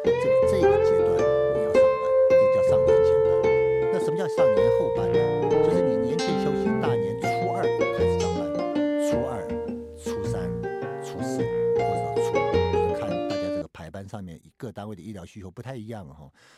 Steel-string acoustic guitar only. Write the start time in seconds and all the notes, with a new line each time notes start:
Already playing: A4
0.04 F3 B4
0.26 C5
0.42 A4
0.61 F4 A4
0.81 B4
0.93 A#4
0.99 F4
1.17 C3 D5
1.55 A4
1.74 F4 C5
2.30 F3 C5
2.69 A4
2.87 F4 A4
3.25 F4
3.43 C3 A4
3.82 F4
4.01 F4
4.37 C5
4.57 A#2 A#4
4.97 F4
5.14 D3 A#4
5.42 G#4
5.50 D#3 A4
5.71 F3 C4
6.09 A#3
6.19 C4
6.28 G3
6.66 A3
6.85 A#2 A#4
7.23 F4 F5
7.41 F3
7.63 A#4
7.79 F4 C#5
7.97 F3 A#4
8.20 G#4
8.35 D4
8.54 F3
8.59 F4
8.75 D4
9.11 D#3 A#3
9.49 A#3
9.68 A#3
10.06 A#3
10.24 A#2
10.63 G4
10.82 C#3
11.19 C3
11.39 A#2 A#4
11.75 G#4 F5
11.95 F3
12.16 A#4
12.33 G#4 C#5
12.52 F3 A#4
12.73 G#4
12.89 D4
13.08 F3 F4
13.30 D4